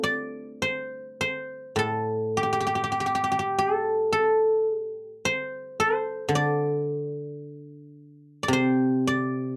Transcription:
guzheng
Already playing: A3 C4 D4 F4 G4 A4 C5
0.03 D5
0.62 C5
1.21 C5
1.76 A2 A4
2.37 G4
2.43 G4
2.53 G4
2.60 G4
2.67 G4
2.75 G4
2.84 G4
2.92 G4
3.00 G4
3.06 G4
3.15 G4
3.24 G4
3.32 G4
3.39 G4
3.59 A4
4.12 A4
4.67 G#4
4.80 G4
5.25 C5
5.80 C5
6.29 D3
6.35 D5
8.43 D5
8.48 C3
8.53 C5
9.07 D5

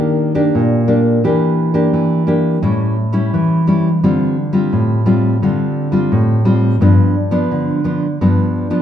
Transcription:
nylon-string guitar
Already playing: D#3 A#3 D4 G4
0.35 A#3 D4 G4
0.55 A#2
0.88 A#3 D4 G4
1.24 E3 A#3 D4 G4
1.74 A#3 D4 G4
1.93 E3
2.27 A#3 D4 G4
2.62 A2 G3 C#4 E4
3.13 G3 C#4 E4
3.34 E3
3.67 G3 C#4 E4
4.03 D3 G3 C4 F4
4.53 G3 C4 F4
4.73 A2
5.06 G3 C4 F4
5.42 D3 G3 C4 F4
5.92 G3 C4 F4
6.12 A2
6.45 G3 C4 F4
6.81 G2 F3 B3 D4
7.31 F3 B3 D4
7.51 D3
7.84 F3 B3 D4
8.21 G2 F3 B3 D4
8.70 F3 B3 D4

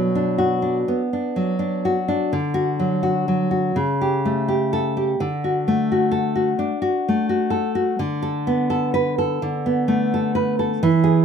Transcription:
nylon-string guitar
Already playing: B2 F#3 D4
0.15 D4
0.38 F#4
0.62 D4
0.88 B3
1.13 D4
1.36 F#3
1.59 D4
1.85 F#4
2.08 D4
2.33 D3
2.54 F#4
2.80 F#3
3.03 F#4
3.28 F#3
3.51 F#4
3.76 C#3
4.01 G4
4.25 A3
4.48 G4
4.73 A4
4.97 G4
5.20 D3
5.44 F#4
5.68 A3
5.92 F#4
6.12 A4
6.36 F#4
6.59 D4
6.82 F#4
7.09 A3
7.29 F#4
7.50 A4
7.75 F#4
7.99 D3
8.22 A4
8.47 B3
8.70 A4
8.94 B4
9.18 A4
9.42 D3
9.66 B3
9.88 A3
10.14 A4
10.35 B4
10.59 A4
10.83 E3
11.04 G#4

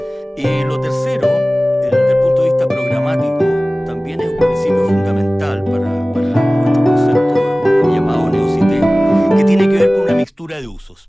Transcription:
steel-string acoustic guitar
Already playing: G3 D5
0.44 C3 C5
1.23 D5
1.91 C3 C5
2.70 D5
2.90 C3
3.19 D3
3.39 E2 G4
4.19 A4
4.38 E2 B4
4.67 F#2 G4
4.88 G2 G4
5.66 B3
5.86 E4
6.15 B3 D4 E4
6.34 B2 D3 D4 E4
6.66 D4
6.86 F#4
7.12 D3 B4
7.35 B4
7.62 D3 G4
7.81 E2 F#4
8.14 E4
8.33 G4
8.60 G3 D4
8.82 E4
9.10 G3
9.30 G3 A4
9.60 G4
9.80 B4
10.09 B3 D5

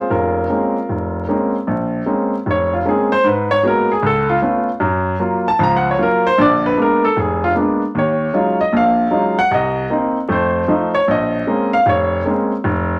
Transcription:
grand piano
Already playing: F4 G#4 C5
0.10 F1 C#4 F4 A#4
0.49 G#3 A#3 C4 C#4
0.89 F1
1.29 G#3 A#3 C4 C#4
1.67 A#1
2.06 G#3 A#3 C4 C#4
2.46 F1
2.51 C#5
2.73 F4
2.85 G#3 A#3 C4 C#4 G#4
3.12 C5
3.24 G#2 B4
3.51 C#5
3.63 G#3 A#3 B3 F#4
3.67 A#4
3.92 G#4
4.03 C#2 A4
4.29 F4
4.42 A3 B3 C#4 F4
4.80 F#2
5.20 F#3 A#3 F4
5.48 A5
5.59 C#2 F3
5.63 A#5
5.77 F#5
5.91 C#5
5.98 F#3 A#3 F4
6.03 A#4
6.27 C5
6.38 A#1 D3 D5
6.66 B4
6.77 G#3 A#3 B3 D4
6.82 A#4
7.05 A4
7.17 F1 G#4
7.44 F4
7.55 G#3 A#3 B3 D4
7.95 D#2 C#5
8.34 F#3 G#3 C#4 D#4 F4
8.61 D#5
8.73 A#1 A#2
8.77 F5
9.11 F#3 G#3 C#4 D#4 F4
9.39 F#5
9.51 C2 D#5
9.90 A#3 C4 D#4
10.28 F2 A3 C5
10.68 F3 A3 D#4
10.95 C#5
11.08 A#1 D#5
11.47 G#3 A#3 C4 C#4
11.73 F5
11.86 F1 C#5
12.25 G#3 A#3 C4 C#4
12.64 F1

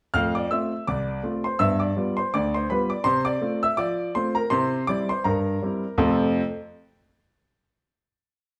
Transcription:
grand piano
0.14 F2 A3 F5 F6
0.35 D5 D6
0.51 A3 C4 F4 E5 E6
0.87 C2 D5 D6
1.23 A3 C4 F4
1.44 C5 C6
1.59 G2 B3 E5 E6
1.80 D5 D6
1.96 G3 B3 F4
2.17 C5 C6
2.34 D2 D5 D6
2.54 C5 C6
2.70 G3 B3 F4 B4 B5
2.90 D5 D6
3.04 C3 C5 C6
3.25 D5 D6
3.41 A3 C4 F4
3.63 E5 E6
3.77 F3 D5 D6
4.15 A3 C4 F4 C5 C6
4.35 A#4 A#5
4.50 C3 E4 C5 C6
4.87 G3 C4 E4 D5 D6
5.09 C5 C6
5.24 G2 A#4 A#5
5.62 G3 C4 E4
5.98 F2 C3 A3 C4 F4 A4 A5

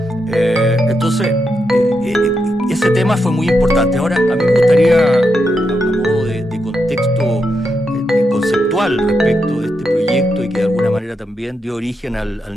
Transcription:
marimba
Already playing: A2 E3 A4
0.10 A3
0.33 E3 B4
0.56 B2 C#5
0.78 A3 D5
1.01 A3 E4
1.24 C#3 C#5
1.47 G#3
1.70 B3 B4
1.92 G#3
2.15 E4 G#4
2.37 G#3
2.60 B3
2.82 B2 A4
3.05 F#3
3.26 B3
3.48 F#3 B4
3.70 C#4 C#5
3.93 F#3
4.16 B3 A4
4.28 C#5
4.40 B2 B4
4.48 B4
4.56 B4
4.63 F#3 B4
4.70 B4
4.77 B4
4.85 A3 B4
4.92 B4
4.99 B4
5.07 F#3 B4
5.14 B4
5.23 A4
5.34 C#4 G#4
5.47 F#4
5.57 F#3 E4
5.69 G#4
5.81 A3 F#4
5.94 G#4
6.05 A2 A4
6.29 E3
6.52 A3
6.74 E3 B4
6.98 B2 C#5
7.20 A3 D5
7.43 A3 E4
7.65 C#3 C#5
7.87 C#4
8.09 G#3 B4
8.32 C#4
8.43 A4
8.54 E4 G#4
8.77 C#4
8.87 F#4
8.99 G#3 G#4
9.09 B4
9.20 E3 A4
9.43 D4
9.64 F#4
9.86 D4 B4
10.08 F#3 C#5
10.31 D4
10.55 F#3 B4
10.79 A2 B4

